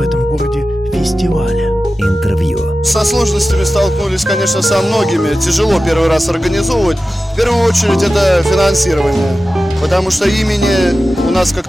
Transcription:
Already playing: tonewheel organ A#1 A#4, hollow-body jazz guitar D#3 F#3 C#4 F4
0.38 tonewheel organ G#4, closed hi-hat
0.92 tonewheel organ G#1 F#4, hollow-body jazz guitar F#3 C4 F4, open hi-hat
1.32 tonewheel organ A#4
1.47 closed hi-hat
1.85 tonewheel organ G#4, open hi-hat
2.02 tonewheel organ D#2 A#4, open hi-hat
2.57 tonewheel organ D2, closed hi-hat
2.94 tonewheel organ G#4, open hi-hat
3.12 tonewheel organ C#2, open hi-hat
3.41 tonewheel organ A4
3.50 tonewheel organ A#4, kick, ride
4.04 tonewheel organ C2, open hi-hat
4.22 tonewheel organ G#2, open hi-hat
4.26 tonewheel organ C5
4.64 tonewheel organ A#4
4.77 closed hi-hat
5.15 tonewheel organ G#4, open hi-hat
5.31 tonewheel organ C2 E4, open hi-hat
5.71 hollow-body jazz guitar G3 A#3 E4
5.87 closed hi-hat
6.24 tonewheel organ C2
6.42 tonewheel organ G1, open hi-hat
6.97 closed hi-hat
7.34 open hi-hat
7.50 tonewheel organ F2, ride
7.88 tonewheel organ A3 C4 E4 F4 G4
8.06 tonewheel organ D2, snare, hi-hat pedal, ride
8.10 hollow-body jazz guitar G#4
8.43 hollow-body jazz guitar A4, ride
8.60 tonewheel organ C2, ride
8.98 hollow-body jazz guitar G#4, ride
9.15 tonewheel organ F2, snare, hi-hat pedal, ride
9.55 hollow-body jazz guitar G4
9.69 tonewheel organ D#2, ride
10.07 tonewheel organ D#2
10.24 tonewheel organ C2, snare, hi-hat pedal, ride
10.61 tonewheel organ A#3 C4 C#4 F4 G4, ride
10.79 tonewheel organ A#1, ride
11.17 tonewheel organ A#1 A#3 C4 C#4 F4 A4, snare
11.34 tonewheel organ G1, snare, hi-hat pedal, ride

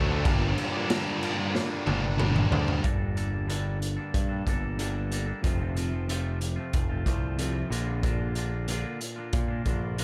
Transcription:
Already playing: picked electric bass D2, distorted electric guitar D3, string machine F#4 A4 D5 A5
0.07 distorted electric guitar F#3 A3 D4
0.23 picked electric bass G1, distorted electric guitar G2 D3 G3 A#3 D4, string machine F4 A#4 G5, kick, crash
0.58 crash
0.72 distorted electric guitar G3 A#3 D4
0.88 distorted electric guitar G2 D3 G3 A#3 D4, snare, crash
1.20 distorted electric guitar D3 G3 A#3 D4, crash
1.37 distorted electric guitar G3 A#3 D4, muted distorted electric guitar stroke
1.53 distorted electric guitar D3 G3 A#3 D4, snare
1.69 distorted electric guitar G3 A#3 D4
1.85 picked electric bass G1, distorted electric guitar D3 G3 A#3 D4, high tom
2.02 distorted electric guitar G3 A#3 D4, muted distorted electric guitar stroke
2.17 distorted electric guitar G2 D3 G3 A#3 D4, mid tom
2.36 mid tom
2.51 picked electric bass D2, distorted electric guitar D3 G3 A#3 D4, floor tom
2.66 distorted electric guitar G3 A#3 D4, floor tom
2.82 picked electric bass G1, clean electric guitar G2 D3 G3 A#3 D4 A4, kick, closed hi-hat
2.98 clean electric guitar G3 A#3 D4 A4
3.14 clean electric guitar G3 A#3 D4 A4, closed hi-hat
3.47 clean electric guitar G2 D3 G3 A#3 D4 A4, closed hi-hat
3.80 muted clean electric guitar stroke, closed hi-hat
3.97 clean electric guitar G3 A#3 D4 A4
4.14 picked electric bass G2, kick, closed hi-hat
4.29 clean electric guitar G3 A#3 D4 A4
4.45 picked electric bass G1, clean electric guitar G3 A#3 D4 A4, kick, closed hi-hat
4.77 clean electric guitar G2 D3 G3 A#3 D4 A4, closed hi-hat
4.94 clean electric guitar G3 A#3 D4 A4
5.11 clean electric guitar G3 A#3 D4 A4, closed hi-hat
5.26 clean electric guitar G3 A#3 D4 A4
5.42 picked electric bass F1, clean electric guitar F2 C3 F3 A3 C4 F4, kick, closed hi-hat
5.59 clean electric guitar A3 C4 F4
5.63 clean electric guitar F3
5.75 clean electric guitar F3 A3 C4 F4, closed hi-hat
6.08 clean electric guitar F2 C3 F3 A3 C4 F4, closed hi-hat
6.40 muted clean electric guitar stroke, closed hi-hat
6.56 clean electric guitar F3 A3 C4 F4
6.73 picked electric bass F1, kick, closed hi-hat
6.90 clean electric guitar F3 A3 C4 F4
7.05 picked electric bass C2, clean electric guitar F3 A3 C4 F4, kick, closed hi-hat
7.37 clean electric guitar F2 C3 F3 A3 C4 F4, closed hi-hat
7.54 clean electric guitar F3 A3 C4 F4
7.69 picked electric bass A#1, clean electric guitar A#2 D3 A#3 D4 F4, closed hi-hat
7.86 clean electric guitar A#3 D4 F4
8.03 clean electric guitar A#2 D3 A#3 D4 F4, kick, closed hi-hat
8.18 clean electric guitar A#3 D4 F4
8.35 clean electric guitar D3 A#3 D4 F4, closed hi-hat
8.67 clean electric guitar A#2 D3 A#3 D4 F4, closed hi-hat
9.01 muted clean electric guitar stroke, closed hi-hat
9.16 clean electric guitar A#3 D4 F4
9.33 picked electric bass A#2, kick, closed hi-hat
9.48 clean electric guitar A#3 D4 F4
9.65 picked electric bass A#1, clean electric guitar D3 A#3 D4 F4, kick, closed hi-hat
9.97 clean electric guitar A#2 D3 A#3 D4 F4, closed hi-hat

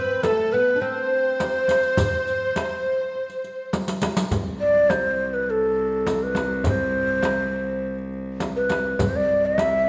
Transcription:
Already playing: oud C4, violin section B4, ney C5
0.23 oud A3, ney A4, violin section A4, riq, darbuka tek, frame drum
0.53 oud B3, ney B4, violin section B4
0.76 oud D4
0.81 oud C4, ney C5
0.85 violin section C5
1.40 riq, darbuka tek, frame drum
1.68 riq, darbuka tek, frame drum
1.83 riq, darbuka ka
1.97 riq, frame drum, darbuka dum
2.27 riq
2.56 riq, darbuka tek, frame drum
3.15 darbuka ka
3.30 riq, darbuka ka
3.44 riq, darbuka ka
3.73 riq, darbuka tek, frame drum
3.88 riq, darbuka ka
4.02 riq, darbuka tek, frame drum
4.17 riq, darbuka ka
4.30 cello C2, riq, darbuka dum, frame drum
4.60 ney D5
4.90 ney C5, riq, darbuka tek, frame drum
5.05 darbuka ka
5.34 ney B4
5.50 ney A4
5.63 darbuka ka
5.79 darbuka ka
6.07 riq, darbuka tek, frame drum
6.23 ney B4
6.35 riq, darbuka tek, frame drum
6.53 darbuka ka
6.64 ney C5, riq, frame drum, darbuka dum
7.23 riq, darbuka tek, frame drum
7.40 darbuka ka
7.99 darbuka ka
8.14 darbuka ka
8.40 riq, darbuka tek, frame drum
8.56 ney B4
8.69 riq, darbuka tek, frame drum
8.86 darbuka ka
8.99 cello C2, riq, frame drum, darbuka dum
9.09 ney C5
9.16 ney D5
9.46 ney E5
9.58 riq, darbuka tek, frame drum
9.74 darbuka ka

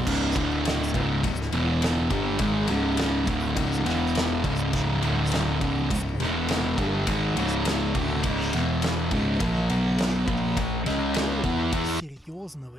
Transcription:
0.06 picked electric bass C#1, distorted electric guitar C#2 G#2 C#3, kick, crash
0.36 picked electric bass D1, distorted electric guitar D2 A2 D3, kick, ride
0.65 snare, ride
0.94 picked electric bass C#1, distorted electric guitar C#2 G#2 C#3, kick, ride
1.23 picked electric bass C#1, distorted electric guitar C#2 G#2, kick, ride
1.41 snare
1.52 picked electric bass E1, distorted electric guitar E2 B2 E3, ride
1.82 snare, ride
2.10 picked electric bass G1, distorted electric guitar G2 D3 G3, kick, ride
2.39 picked electric bass G#1, distorted electric guitar G#2 D#3 G#3, kick, ride
2.68 picked electric bass C#1, distorted electric guitar C#2 G#2 C#3, ride
2.97 snare, ride
3.27 picked electric bass D1, distorted electric guitar D2 A2 D3, kick, ride
3.56 picked electric bass C#1, distorted electric guitar C#2 G#2 C#3, kick, ride
3.86 picked electric bass E1, distorted electric guitar E2 B2 E3, snare, ride
4.15 snare, ride
4.44 picked electric bass C#1, distorted electric guitar C#2 G#2 C#3, kick, ride
4.73 picked electric bass C#1, distorted electric guitar C#2 G#2 C#3, kick, ride
5.02 picked electric bass D1, distorted electric guitar D2 A2 D3, ride
5.32 snare, ride
5.60 picked electric bass C#1, distorted electric guitar C#2 G#2 C#3, kick, ride
5.90 picked electric bass C#1, distorted electric guitar C#2 G#2, kick, ride
6.20 picked electric bass E1, distorted electric guitar E2 B2 E3, snare, ride
6.48 snare, ride
6.78 picked electric bass G1, distorted electric guitar G2 D3 G3, kick, ride
7.07 picked electric bass G#1, distorted electric guitar G#2 D#3 G#3, kick, ride
7.37 picked electric bass C#1, distorted electric guitar C#2 G#2 C#3, ride
7.65 snare, ride
7.95 picked electric bass D1, distorted electric guitar D2 A2 D3, kick, ride
8.23 picked electric bass C#1, distorted electric guitar C#2 G#2 C#3, kick, ride
8.41 snare
8.53 picked electric bass E1, distorted electric guitar E2 B2 E3, snare, ride
8.82 snare, ride
9.11 picked electric bass C#1, distorted electric guitar C#2 G#2 C#3, kick, ride
9.40 picked electric bass A#1, distorted electric guitar A#2 F3 A#3, kick, ride
9.70 picked electric bass B1, distorted electric guitar B2 F#3 B3, ride
9.98 snare, ride
10.27 picked electric bass A#1, distorted electric guitar A#2 F3 A#3, kick, ride
10.57 picked electric bass A#1, distorted electric guitar A#2 F3, kick, ride
10.86 picked electric bass C#2, distorted electric guitar C#3 G#3 C#4, snare, ride
11.14 snare, ride
11.43 picked electric bass E2, distorted electric guitar E3 B3 E4, kick, ride
11.73 picked electric bass E2, distorted electric guitar E3 B3 E4, kick, ride

